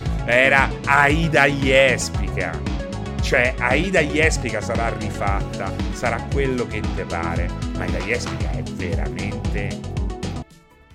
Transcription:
Already playing: string machine A3 C#4 E4 C#5
0.06 picked electric bass A1, synth arpeggio sound E3, string machine B4, kick, closed hi-hat
0.19 picked electric bass A1, synth arpeggio sound C#4, closed hi-hat, high tom
0.32 synth arpeggio sound B3, closed hi-hat
0.45 picked electric bass A2, synth arpeggio sound C#4, closed hi-hat
0.58 picked electric bass A1, synth arpeggio sound B3, kick, snare, closed hi-hat
0.71 synth arpeggio sound A4, closed hi-hat, high tom
0.84 picked electric bass A1, synth arpeggio sound E3, closed hi-hat
0.97 picked electric bass A1, synth arpeggio sound C#4, closed hi-hat
1.10 picked electric bass A1, synth arpeggio sound E3, kick, closed hi-hat
1.23 picked electric bass A1, synth arpeggio sound C#4, closed hi-hat, high tom
1.36 synth arpeggio sound B3, closed hi-hat
1.49 picked electric bass A1, synth arpeggio sound C#4, closed hi-hat
1.62 picked electric bass A2, synth arpeggio sound B3, kick, snare, closed hi-hat
1.75 synth arpeggio sound A4, closed hi-hat
1.88 picked electric bass A1, synth arpeggio sound E3, closed hi-hat
2.01 picked electric bass E2, synth arpeggio sound C#4, closed hi-hat
2.14 picked electric bass C#2, string machine F#3 G#3 G#4, synth arpeggio sound F#3, kick, closed hi-hat
2.27 picked electric bass C#2, synth arpeggio sound F#4, closed hi-hat, high tom
2.40 synth arpeggio sound C#4, closed hi-hat
2.53 picked electric bass C#2, synth arpeggio sound F#4, closed hi-hat
2.66 picked electric bass C#2, synth arpeggio sound C#4, kick, snare, closed hi-hat
2.79 synth arpeggio sound C#5, closed hi-hat
2.93 picked electric bass G#1, synth arpeggio sound F#3, closed hi-hat
3.06 picked electric bass C#2, synth arpeggio sound F#4, closed hi-hat
3.19 picked electric bass G#1, synth arpeggio sound F#3, kick, closed hi-hat
3.32 picked electric bass C#2, synth arpeggio sound F#4, closed hi-hat
3.45 synth arpeggio sound C#4, kick, closed hi-hat
3.58 picked electric bass B1, synth arpeggio sound F#4, closed hi-hat
3.71 picked electric bass C#2, synth arpeggio sound C#4, kick, snare, closed hi-hat
3.84 synth arpeggio sound C#5, closed hi-hat
3.97 picked electric bass C#2, synth arpeggio sound F#3, closed hi-hat
4.10 picked electric bass C#2, synth arpeggio sound F#4, closed hi-hat, high tom
4.23 picked electric bass F#1, synth arpeggio sound E3, string machine A3 C#4 E4 F#4 C#5, kick, closed hi-hat
4.36 picked electric bass F#1, synth arpeggio sound C#4, closed hi-hat, high tom
4.49 synth arpeggio sound A3, closed hi-hat
4.62 picked electric bass F#2, synth arpeggio sound C#4, closed hi-hat
4.75 picked electric bass F#1, synth arpeggio sound A3, kick, snare, closed hi-hat
4.88 synth arpeggio sound F#4, closed hi-hat, high tom
5.01 picked electric bass F#1, synth arpeggio sound E3, closed hi-hat
5.14 picked electric bass F#1, synth arpeggio sound C#4, closed hi-hat
5.27 picked electric bass F#1, synth arpeggio sound E3, kick, closed hi-hat
5.40 picked electric bass F#1, synth arpeggio sound C#4, closed hi-hat, high tom
5.53 synth arpeggio sound A3, closed hi-hat
5.66 picked electric bass F#1, synth arpeggio sound C#4, closed hi-hat
5.79 picked electric bass F#2, synth arpeggio sound A3, kick, snare, closed hi-hat
5.93 synth arpeggio sound F#4, closed hi-hat
6.06 picked electric bass F#1, synth arpeggio sound E3, closed hi-hat
6.18 picked electric bass C#2, synth arpeggio sound C#4, closed hi-hat
6.32 picked electric bass E1, synth arpeggio sound E3, string machine G#3 B3 B4 E5, kick, closed hi-hat
6.45 picked electric bass E1, synth arpeggio sound E4, closed hi-hat, high tom
6.58 synth arpeggio sound B3, closed hi-hat
6.71 picked electric bass E1, synth arpeggio sound E4, closed hi-hat
6.84 picked electric bass E1, synth arpeggio sound B3, kick, snare, closed hi-hat
6.97 synth arpeggio sound B4, closed hi-hat, high tom
7.10 picked electric bass E2, synth arpeggio sound E3, closed hi-hat
7.23 picked electric bass E1, synth arpeggio sound E4, closed hi-hat
7.36 picked electric bass G#1, synth arpeggio sound E3, kick, closed hi-hat
7.49 picked electric bass G#1, synth arpeggio sound E4, closed hi-hat
7.62 synth arpeggio sound B3, kick, closed hi-hat
7.75 picked electric bass G#1, synth arpeggio sound E4, closed hi-hat
7.88 picked electric bass E1, synth arpeggio sound B3, kick, snare, closed hi-hat
8.01 synth arpeggio sound B4, clap, closed hi-hat
8.14 picked electric bass E1, synth arpeggio sound E3, closed hi-hat
8.27 picked electric bass E1, synth arpeggio sound E4, clap, closed hi-hat, high tom
8.40 picked electric bass F#1, synth arpeggio sound E3, string machine G#3 B3 E4 F#4 B4, kick, snare, closed hi-hat
8.53 picked electric bass F#1, synth arpeggio sound B3, closed hi-hat, high tom
8.66 synth arpeggio sound G#3, closed hi-hat
8.79 picked electric bass F#2, synth arpeggio sound B3, snare, closed hi-hat
8.92 picked electric bass F#1, synth arpeggio sound G#3, kick, closed hi-hat
9.05 synth arpeggio sound F#4, closed hi-hat, high tom
9.18 picked electric bass F#1, synth arpeggio sound E3, snare, closed hi-hat
9.31 picked electric bass F#1, synth arpeggio sound B3, closed hi-hat
9.45 picked electric bass F#1, synth arpeggio sound E3, kick, snare, closed hi-hat
9.58 picked electric bass F#1, synth arpeggio sound B3, closed hi-hat, high tom
9.71 synth arpeggio sound G#3, closed hi-hat
9.84 picked electric bass F#1, synth arpeggio sound B3, closed hi-hat
9.97 picked electric bass F#2, synth arpeggio sound G#3, kick, closed hi-hat
10.10 synth arpeggio sound F#4, closed hi-hat
10.23 picked electric bass F#1, synth arpeggio sound E3, snare, closed hi-hat
10.36 picked electric bass C#2, synth arpeggio sound B3, closed hi-hat

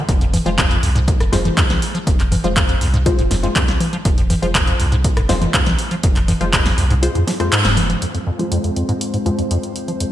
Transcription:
Already playing: synth stab G#3 F4 C5
0.09 sub bass F1, acid bass F2, kick, closed hi-hat
0.21 acid bass F2, closed hi-hat
0.33 acid bass F2, open hi-hat, low conga
0.46 sub bass F1, acid bass F3, synth stab G#3 F4 C5, closed hi-hat
0.58 acid bass F2, kick, clap, closed hi-hat
0.71 acid bass F2, closed hi-hat
0.83 sub bass C2, acid bass F2, open hi-hat
0.95 acid bass G#2, closed hi-hat
1.08 kick, closed hi-hat
1.20 sub bass F1, acid bass G#2, cross-stick, closed hi-hat
1.32 acid bass F2, synth stab G#3 F4 C5, snare, open hi-hat
1.45 acid bass F2, closed hi-hat, low conga
1.57 acid bass F2, kick, clap, closed hi-hat
1.70 sub bass C2, snare, closed hi-hat, low conga
1.82 open hi-hat
1.94 acid bass F3, closed hi-hat
2.07 sub bass F1, acid bass F2, kick, closed hi-hat
2.19 acid bass F2, clap, closed hi-hat
2.31 acid bass F2, open hi-hat, low conga
2.44 sub bass F1, acid bass F3, synth stab G#3 F4 C5, closed hi-hat
2.56 acid bass F2, kick, clap, closed hi-hat
2.69 acid bass F2, closed hi-hat
2.81 sub bass C2, acid bass F2, open hi-hat
2.94 acid bass G#2, closed hi-hat
3.06 synth stab G#3 F4 C5, kick, closed hi-hat
3.18 sub bass F1, acid bass G#2, closed hi-hat
3.31 acid bass F2, snare, open hi-hat
3.43 acid bass F2, synth stab G#3 F4 C5, closed hi-hat
3.56 acid bass F2, kick, clap, closed hi-hat
3.68 sub bass C2, snare, closed hi-hat
3.80 open hi-hat, low conga
3.93 acid bass F3, closed hi-hat
4.05 sub bass F1, acid bass F2, kick, closed hi-hat
4.18 acid bass F2, closed hi-hat
4.30 acid bass F2, open hi-hat, low conga
4.42 sub bass F1, acid bass F3, synth stab G#3 F4 C5, closed hi-hat
4.55 acid bass F2, kick, clap, closed hi-hat
4.67 acid bass F2, closed hi-hat
4.79 sub bass C2, acid bass F2, open hi-hat
4.92 acid bass G#2, closed hi-hat
5.04 kick, closed hi-hat
5.17 sub bass F1, acid bass G#2, cross-stick, closed hi-hat
5.29 acid bass F2, synth stab G#3 F4 C5, snare, open hi-hat
5.41 acid bass F2, closed hi-hat, low conga
5.54 acid bass F2, kick, clap, closed hi-hat
5.66 sub bass C2, snare, closed hi-hat, low conga
5.79 open hi-hat
5.91 acid bass F3, closed hi-hat
6.03 sub bass F1, acid bass F2, kick, closed hi-hat
6.16 acid bass F2, clap, closed hi-hat
6.28 acid bass F2, open hi-hat, low conga
6.41 sub bass F1, acid bass F3, synth stab G#3 F4 C5, closed hi-hat
6.53 acid bass F2, kick, clap, closed hi-hat
6.65 acid bass F2, snare, open hi-hat
6.78 sub bass C2, acid bass F2, open hi-hat
6.90 acid bass G#2, closed hi-hat
7.03 synth stab G#3 F4 C5, closed hi-hat
7.15 sub bass F2, acid bass G#2, closed hi-hat
7.27 acid bass F3, snare, open hi-hat
7.40 acid bass F2, synth stab G#3 F4 C5, cross-stick, closed hi-hat
7.52 acid bass G#2, clap, closed hi-hat
7.65 sub bass F1, snare, closed hi-hat
7.77 acid bass D#2, open hi-hat, low conga
7.89 acid bass F3, closed hi-hat
8.02 acid bass F2, analog synth pad G#3 C4 F4 C5, closed hi-hat
8.14 acid bass F2, closed hi-hat
8.27 acid bass F2
8.39 acid bass F3, synth stab G#3 F4 C5, closed hi-hat
8.51 acid bass F2, closed hi-hat
8.64 acid bass F2, closed hi-hat
8.76 acid bass F2, closed hi-hat
8.89 acid bass G#2, closed hi-hat
9.01 closed hi-hat
9.13 acid bass G#2, closed hi-hat
9.26 acid bass F2, synth stab G#3 F4 C5, closed hi-hat
9.38 acid bass F2, closed hi-hat
9.51 acid bass F2, closed hi-hat
9.63 closed hi-hat
9.76 closed hi-hat
9.88 acid bass F3, closed hi-hat
10.00 acid bass F2, closed hi-hat

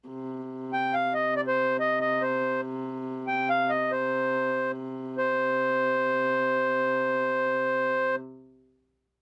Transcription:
0.08 hurdy-gurdy C3
0.73 accordion G5
0.93 accordion F5
1.14 accordion D#5
1.36 accordion D5
1.47 accordion C5
1.80 accordion D#5
2.01 accordion D#5
2.21 accordion C5
3.27 accordion G5
3.49 accordion F5
3.70 accordion D#5
3.91 accordion C5
5.18 hurdy-gurdy C3, accordion C5

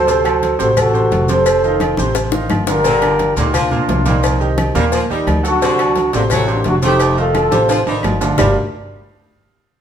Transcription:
Already playing: upright bass D2, trombone section A4 C5
0.07 grand piano C3 C4 C5, cowbell, high conga, low agogo, maracas
0.24 grand piano F#3 F#4 A4, cowbell, high conga, low agogo, claves, maracas
0.43 cowbell, high conga, low timbale, low agogo, maracas
0.59 upright bass A1, grand piano C3 C4 C5, trombone section F#4 A4, cowbell, high conga, maracas
0.77 trombone section F#4 A4, cowbell, high conga, low conga, low agogo, claves, maracas
0.94 grand piano C3 C4 C5, high conga, maracas
1.11 upright bass F1, cowbell, high conga, low timbale, low agogo, maracas
1.28 grand piano C3 C4 C5, trombone section A4 C5, cowbell, high conga, low agogo, maracas
1.46 cowbell, high conga, low agogo, claves, maracas
1.63 grand piano D#3 D#4 F4, high conga, maracas
1.80 cowbell, high conga, low timbale, low agogo, claves, maracas
1.97 upright bass A1, grand piano C3 C4 C5, high conga, maracas
2.15 cowbell, high bongo, high conga, low agogo, maracas
2.32 grand piano D#3 D#4 F4, low bongo, high conga, maracas
2.50 upright bass G1, cowbell, low bongo, high conga, low timbale, low agogo, claves, maracas
2.67 grand piano D3 D4 F4, trombone section G4 A#4, cowbell, low bongo, low agogo, maracas
2.84 grand piano A#2 A#3 A#4, saxophone section D3, cowbell, high conga, low agogo, maracas
3.02 grand piano D3 D4 F4, cowbell, high conga, low agogo, claves, maracas
3.19 cowbell, high conga, low timbale, low agogo, maracas
3.36 upright bass D2, grand piano A#2 A#3 A#4, saxophone section D3, trombone section D#4 G4, cowbell, high conga, maracas
3.54 saxophone section F3, trombone section D4 F4, cowbell, high conga, low conga, low agogo, claves, maracas
3.71 grand piano A#2 A#3 A#4, high conga, low conga, maracas
3.89 upright bass C2, cowbell, high conga, low timbale, low agogo, maracas
4.05 grand piano A#2 A#3 A#4, saxophone section G3, trombone section C4 D#4, cowbell, high conga, low agogo, maracas
4.23 cowbell, high conga, low agogo, claves, maracas
4.40 grand piano D#3 D#4 G4, maracas
4.58 cowbell, high conga, low timbale, low agogo, claves, maracas
4.75 upright bass D#2, grand piano A#2 A#3 A#4, saxophone section G3, high conga, maracas
4.92 saxophone section F3, cowbell, high conga, low agogo, maracas
5.10 upright bass D#2, grand piano D#3 D#4 G4, saxophone section G3, high conga, maracas
5.27 upright bass D2, cowbell, high conga, low timbale, low agogo, claves, maracas
5.43 grand piano F#3 F#4 A4, cowbell, low agogo, maracas
5.47 trombone section D4 F#4
5.62 grand piano C3 C4 C5, saxophone section D3, cowbell, high conga, low agogo, maracas
5.78 grand piano F#3 F#4 A4, cowbell, high conga, low agogo, claves, maracas
5.96 cowbell, high conga, low timbale, low agogo, maracas
6.13 upright bass A1, grand piano C3 C4 C5, saxophone section D3, trombone section A#3 D4, cowbell, high conga, maracas
6.30 saxophone section F#3, trombone section A3 C4, cowbell, high conga, low conga, low agogo, claves, maracas
6.48 grand piano C3 C4 C5, trombone section A#3 D4, high conga, maracas
6.64 upright bass F1, trombone section D4 F#4, cowbell, high conga, low timbale, low agogo, maracas
6.82 grand piano C3 C4 C5, saxophone section A3, trombone section D#4 G4, cowbell, high conga, low agogo, maracas
7.00 cowbell, low agogo, claves, maracas
7.17 grand piano D#3 D#4 F4, trombone section F4 A4, high conga, maracas
7.34 cowbell, high conga, low timbale, low agogo, claves, maracas
7.51 upright bass A1, grand piano C3 C4 C5, saxophone section G3, high conga, maracas
7.69 saxophone section F3, cowbell, high conga, high timbale, low agogo, maracas
7.86 upright bass A1, grand piano D#3 D#4 F4, saxophone section G3, high conga, high timbale, maracas
8.03 upright bass G1, cowbell, high conga, low timbale, low agogo, claves, maracas
8.21 grand piano D3 D4 F4, cowbell, low timbale, low agogo, maracas
8.37 upright bass G1, grand piano G3 D4 F4 G4 A#4 D5, saxophone section G3, trombone section G4, low bongo, low conga, low timbale, claves, maracas

